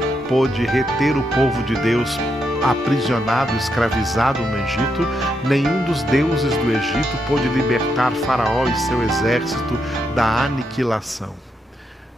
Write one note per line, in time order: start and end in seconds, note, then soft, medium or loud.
0.00 0.15 D2 loud
0.00 0.24 D3 medium
0.00 0.11 A3 medium
0.00 0.24 A3 medium
0.00 0.46 A3 medium
0.00 0.21 D4 medium
0.00 0.24 D4 medium
0.00 0.25 F4 medium
0.00 0.11 F4 medium
0.00 0.22 F4 loud
0.00 0.41 G4 medium
0.00 0.12 D5 medium
0.00 0.21 F5 medium
0.00 0.12 A5 loud
0.23 0.45 D4 medium
0.23 0.44 F4 medium
0.45 0.78 G1 medium
0.45 1.28 G2 loud
0.45 1.07 B3 medium
0.45 1.77 G4 medium
0.68 1.28 G3 medium
0.68 0.87 G5 loud
0.87 1.25 B1 medium
0.87 1.10 D3 medium
0.87 1.10 G3 medium
0.87 0.98 B3 medium
0.87 1.11 B3 medium
0.87 1.55 D4 medium
0.87 0.98 G4 medium
0.87 1.10 G4 medium
0.87 0.98 D5 medium
0.87 0.98 G5 loud
0.87 1.31 A5 loud
1.11 1.71 B3 medium
1.11 1.32 B3 soft
1.11 1.31 G4 medium
1.31 1.68 C2 medium
1.31 1.73 D3 medium
1.31 1.74 G3 medium
1.31 1.41 B3 medium
1.31 1.74 B3 medium
1.31 1.75 G4 medium
1.31 1.42 G4 loud
1.31 1.74 G4 medium
1.31 1.42 D5 medium
1.31 1.75 G5 medium
1.31 1.42 G5 medium
1.55 1.75 D4 medium
1.74 2.74 D2 medium
1.74 2.16 D3 medium
1.74 1.97 D4 medium
1.74 4.34 A4 loud
1.74 2.44 F5 loud
1.98 2.41 D4 medium
2.17 2.59 D3 medium
2.17 2.28 A3 medium
2.17 2.60 A3 loud
2.17 2.60 D4 medium
2.17 2.28 F4 loud
2.17 2.60 F4 medium
2.17 2.80 G4 medium
2.17 2.28 D5 medium
2.17 2.28 A5 loud
2.41 2.61 D4 medium
2.41 2.54 D5 medium
2.55 2.61 C5 medium
2.61 3.03 D3 medium
2.61 2.71 A3 medium
2.61 3.03 A3 medium
2.61 3.24 D4 medium
2.61 3.03 D4 loud
2.61 2.71 F4 medium
2.61 3.04 F4 loud
2.61 2.92 D5 medium
2.61 2.72 D5 loud
2.61 2.72 A5 loud
2.85 3.27 G4 medium
3.04 3.38 A1 medium
3.04 3.47 A2 medium
3.04 3.47 A3 medium
3.28 3.88 G4 medium
3.28 3.47 F5 medium
3.48 3.85 E2 medium
3.48 3.89 A2 loud
3.48 3.58 A3 medium
3.48 3.90 A3 medium
3.48 3.58 F4 medium
3.48 3.58 D5 medium
3.48 3.89 A5 loud
3.48 3.58 A5 loud
3.72 4.14 D4 medium
3.91 4.28 D2 medium
3.91 4.33 B2 medium
3.91 4.35 A3 medium
3.91 4.01 A3 medium
3.91 4.01 F4 medium
3.91 4.01 D5 medium
3.91 4.35 G5 loud
3.91 4.01 A5 medium
4.15 4.35 D4 medium
4.35 5.35 C2 medium
4.35 5.17 C3 loud
4.35 4.97 C4 medium
4.35 5.40 C5 loud
4.35 5.03 E5 loud
4.58 5.17 G3 medium
4.77 5.19 E3 medium
4.77 5.20 G3 loud
4.77 4.87 C4 medium
4.77 5.20 C4 medium
4.77 4.88 E4 medium
4.77 5.40 E4 medium
4.77 5.20 E4 loud
4.77 4.88 C5 medium
4.77 4.88 G5 loud
5.02 5.61 C4 medium
5.02 5.20 D5 medium
5.21 5.63 E3 medium
5.21 5.63 G3 medium
5.21 5.31 C4 medium
5.21 5.63 C4 loud
5.21 5.31 E4 medium
5.21 5.63 E4 loud
5.21 5.65 G4 medium
5.21 5.31 C5 medium
5.21 5.28 D5 medium
5.21 5.31 G5 medium
5.45 5.65 E4 medium
5.45 5.51 E5 medium
5.65 6.64 D2 medium
5.65 6.06 D3 loud
5.65 6.07 D4 medium
5.65 8.25 A4 loud
5.65 6.47 F5 medium
5.88 6.47 A3 medium
6.07 6.49 D3 medium
6.07 6.17 A3 medium
6.07 6.49 A3 medium
6.07 6.30 D4 medium
6.07 6.49 D4 medium
6.07 6.17 F4 medium
6.07 6.49 F4 loud
6.07 6.17 D5 medium
6.07 6.18 A5 loud
6.32 6.73 D4 medium
6.50 6.91 D3 medium
6.50 6.60 A3 medium
6.50 6.92 A3 medium
6.50 6.92 D4 medium
6.50 6.60 F4 loud
6.50 6.92 F4 medium
6.50 7.13 G4 medium
6.50 6.60 D5 medium
6.50 6.72 F5 medium
6.50 6.61 A5 medium
6.75 7.16 D4 medium
6.75 6.93 G5 medium
6.93 7.93 A1 medium
6.93 7.76 A2 medium
6.93 7.03 G3 medium
6.93 7.37 F5 medium
7.03 7.37 A3 medium
7.17 7.36 D4 medium
7.35 7.77 D3 medium
7.35 7.78 A3 medium
7.35 7.46 A3 medium
7.35 7.78 D4 medium
7.35 7.80 D4 medium
7.35 7.46 F4 loud
7.35 7.78 F4 medium
7.35 7.46 D5 loud
7.35 7.47 A5 loud
7.35 7.99 A5 medium
7.60 8.02 A3 medium
7.79 8.21 D3 medium
7.79 7.89 A3 medium
7.79 8.21 A3 medium
7.79 8.21 D4 medium
7.79 8.23 D4 medium
7.79 7.89 F4 loud
7.79 8.21 F4 loud
7.79 7.89 D5 medium
7.79 7.89 A5 loud
8.03 8.22 A3 medium
8.23 9.22 C2 medium
8.23 8.64 G3 medium
8.23 9.52 G4 loud
8.46 9.05 G4 medium
8.46 8.66 G5 loud
8.65 9.06 E3 medium
8.65 9.08 G3 medium
8.65 9.07 G3 medium
8.65 8.75 C4 medium
8.65 9.07 C4 loud
8.65 8.75 E4 loud
8.65 9.07 E4 loud
8.65 8.75 C5 loud
8.65 8.76 G5 loud
8.65 9.09 A5 loud
8.89 9.31 E4 medium
9.08 9.49 E3 medium
9.08 9.50 G3 medium
9.08 9.51 G3 medium
9.08 9.18 C4 medium
9.08 9.50 C4 loud
9.08 9.18 E4 medium
9.08 9.50 E4 medium
9.08 9.18 C5 medium
9.08 9.18 G5 loud
9.08 9.54 G5 loud
9.32 9.52 E4 medium
9.52 10.51 D2 loud
9.52 10.34 D3 medium
9.52 10.13 A3 medium
9.52 10.57 F4 medium
9.52 10.58 D5 medium
9.75 9.94 D4 medium
9.94 10.36 B2 medium
9.94 10.04 A3 medium
9.94 10.38 D4 medium
9.94 10.04 F4 medium
9.94 10.04 D5 medium
9.94 10.04 A5 loud
10.18 10.60 A3 medium
10.37 10.79 A2 medium
10.37 10.47 A3 medium
10.37 10.80 D4 medium
10.37 10.47 F4 loud
10.37 10.47 D5 medium
10.37 10.47 A5 medium
10.61 10.81 A3 medium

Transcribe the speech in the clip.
pôde reter o povo de Deus aprisionado, escravizado no Egito, nenhum dos deuses do Egito pôde libertar Faraó e seu exército da aniquilação